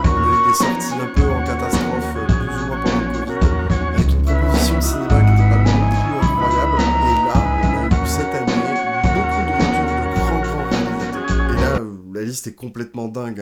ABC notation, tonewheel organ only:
X:1
M:7/4
L:1/16
Q:1/4=107
K:D#phr
V:1 name="Tonewheel organ"
[CFA]4 [CFc]4 [CFc]3 [CFA]4 [CFG]4 [CFc]4 [CFA]3 [CFc]2 | z2 [CEB]4 [DEF]4 [DEB]3 [DEc]4 [DEB]4 [DEB]3 [DEB]4 | [CFA]4 [CFc]4 [CFA]3 [CFA]4 [CFA]4 [CFA]4 [CFG]3 [CFA]2 |]